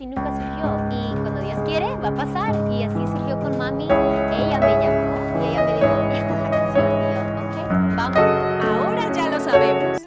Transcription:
grand piano
0.17 C#2
0.64 G#2
1.11 C#3
1.57 G#3
2.03 C#3
2.48 G#2
2.95 E3
3.42 C#3
3.90 C#2 E4 G#4 C#5
4.38 G#2
4.62 G#4 C#5 E5
4.86 C#3
5.35 E3
5.58 D#5
5.81 G#2 E4 G#4 C#5
6.29 E3
6.52 D#5
6.75 G#2 E4 G#4 C#5
7.70 F#2
8.16 C#3 F#4 A4 D#5
8.63 A3
9.09 C#4
9.53 C#3 F#4 A4 C#5

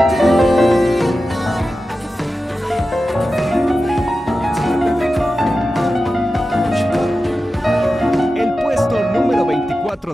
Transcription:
upright piano
Already playing: E2 A#3 C4 G4 G5 A#5
0.00 E5
0.20 F2 A3 C4 F4 D5
0.39 C5
0.58 A#2 D4 F4 C5
1.00 F2 A#4
1.46 A#1
2.70 F5
2.92 C5
3.14 A#1 A#2 C#5
3.32 D#5
3.51 A#3 C#4 F4 F5
3.70 F#5
3.89 G#5
4.08 A#5
4.27 A#1 A#2
4.44 G#5
4.63 A#3 C#4 F4 F#5
4.81 F5
5.01 D#5
5.20 F5
5.38 A1 A2 A5
5.56 F5
5.76 C4 F4 F5
5.95 F#5
6.15 F5
6.34 F#5
6.52 A1 A2 F5
6.72 D#5
6.90 C4 F4 F5
7.64 A#1 A#2 D#5
7.82 C#5
8.01 A#3 C#4 F4 F5
8.19 F#5
8.39 F5
8.58 D#5
8.76 A#1 A#2 C#5
8.95 D#5
9.14 A#3 C#4 F4 F5
9.33 G#5
9.53 F#5
9.70 F5

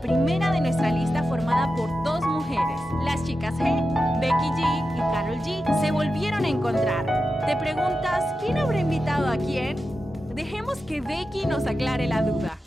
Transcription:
grand piano
0.07 E1 E2 B4 E5
0.43 D#5 F#5
0.79 G#3 B3 E4 E5 G#5
1.51 G#5 B5
2.22 G#5 C#6
2.57 G#5 B5
2.91 E1 E2
3.59 B3 C#4 E4 E5 G#5
3.96 F#5 A5
4.30 G#5 B5
4.63 G#5 B5
4.99 E5 G#5
5.66 G#1 G#2 D#5 G#5
6.38 C3 G#3 F#4
6.74 C#5 E5
7.08 D#5 F#5
7.43 E5 G#5
7.77 D#5 F#5
8.12 E5 G#5
8.47 D#1 D#2
9.18 G#3 C4 F#4
11.05 G#5
11.43 C#2 G#4 E5
11.62 G#2
11.79 C#3
11.97 E3
12.15 G#3 E5
12.32 E3

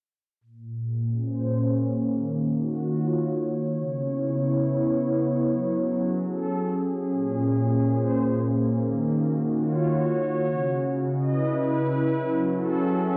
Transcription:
analog synth pad
0.41 A#2
0.62 G#4
0.75 A#3
1.01 C#4
1.18 C5
2.09 D#3
2.43 F#4
2.81 F4
2.86 C#5
3.76 C#3
3.95 B3 E4
5.44 F#3
5.68 C#4
5.73 G#4
6.20 A4
7.12 A#2
7.47 A#3
7.89 C5
8.80 D#3
9.05 F#4
9.57 F4 C#5
10.48 C#3
10.70 C#4
11.10 D#5
11.22 E4 B4
12.15 F#3
12.48 A4
12.57 G#4
12.93 E5

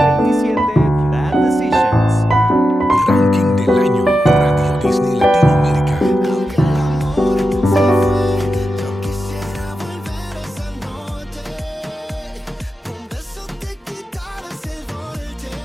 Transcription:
grand piano
0.00 D5 F#5 A5
0.18 A3 B3 D4
0.57 B5
0.76 D2
1.32 F#3 C4 D4 F#5
1.72 C5 F#5 A5
1.92 A1
2.30 F#5 B5
2.50 F#3 C4 D4
2.80 B5
2.90 C6
3.08 G2 B3
3.67 G3 B3 F#4 B4
4.07 D5
4.26 D2 B4 D5 F#5
4.84 G3 B3 F#4
5.21 B4 D5 G5
5.43 D2
6.01 F#3 G3 B3
6.58 D2
7.17 G3 B3 F#4
7.63 G2
7.71 G3
7.76 D5
7.80 B3
7.88 F#4

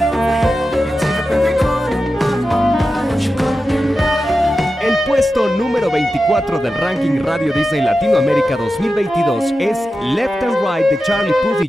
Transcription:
violin
Already playing: F5
0.13 A#3
0.44 C5
0.73 C#5
1.00 D#5
1.28 C#5
1.57 C5
1.87 A#4
2.16 G#4
2.45 F4
2.73 D#4
3.02 C#4
3.35 C4
3.65 C#4
3.98 D#5
4.26 F5
4.54 F#5
4.80 D#5
5.09 C#5
5.35 C5
5.62 A#4
5.89 F#5
6.16 F5
6.43 G#4
6.69 D#5
6.97 C#4
7.26 C#5
7.52 D#5
7.78 F5
8.04 C#5
8.30 C5
8.56 A#4
8.82 G#4
9.09 F4
9.38 C#4
9.65 A#3
9.93 G#3
10.20 G3
10.51 C5
10.78 C#5
11.03 D#5
11.29 C5
11.53 G#4

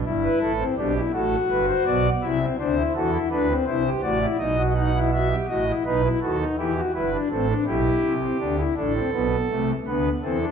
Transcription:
pipe organ
0.06 G1 G2 E4
0.23 B4
0.41 A1 A2 A4
0.59 C4
0.78 B1 B2 D4 G4
0.96 E4
1.13 A1 A2 F#4 A4
1.50 G1 G2 B4
1.68 C5
1.87 B1 B2 D5
2.23 C2 C3 E4 E5
2.41 C4
2.59 D2 D3 D4 C5
2.77 E4
2.95 E2 E3 F#4 A4
3.12 E4
3.31 D2 D3 D4 B4
3.49 C4
3.67 C2 C3 E4 C5
3.85 G4
4.03 A1 A2 F#4 D5
4.21 E4
4.39 B1 B2 D#4 D#5
4.57 F#4
4.76 D#4 F#5
4.95 E4
5.13 F#4 E5
5.30 G4
5.49 A1 A2 F#4 D#5
5.68 E4
5.85 B1 B2 D#4 B4
6.04 E4
6.22 D#2 D#3 F#4 A4
6.41 D#4
6.58 E2 E3 E4 G4
6.77 F#4
6.95 G1 G2 E4 B4
7.13 D4
7.31 A1 A2 C4 A4
7.48 D4
7.66 B1 B2 E4 G4
8.04 C2 C3
8.22 C4
8.40 D2 D3 D4
8.58 E4
8.77 A1 A2 D4 A4
8.95 C4
9.13 B1 B2 B3
9.50 C2 C3 A3
9.87 D2 D3 B3 B4
10.23 E2 E3 C4 A4
10.42 D4

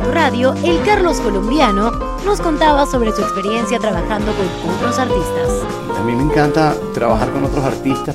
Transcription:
nylon-string guitar
0.00 G2 G3 D4 F4 B4
0.40 F4
0.66 D4 F4 B4
0.79 C3 C4 D#4 G4 C5
1.10 A#4
1.19 D#4
1.47 C5
1.61 D#5
1.86 D5
2.00 D3 C5
2.25 D#3
2.39 F3 C5
2.66 C5
3.06 D5
3.22 D#5
3.47 D5
3.60 G3 C5
3.85 A3
3.99 A#2 F3 D4 G#4 A#4
4.28 G#4
4.39 A#2
4.64 G#2 A#4
4.79 G2 B3 D4 F4 D5
5.10 B4
5.21 G2
5.45 G#2 G4
5.60 A#2 F3 D4 G#4
5.89 A#4
6.01 F4
6.29 A4
6.41 F3 C4
6.81 G3
7.07 A3
7.19 A#2 F3 D4 F4
7.24 G4
7.89 G#4

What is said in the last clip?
tu radio, el Carlos colombiano nos contaba sobre su experiencia trabajando con otros artistas. A mí me encanta trabajar con otros artistas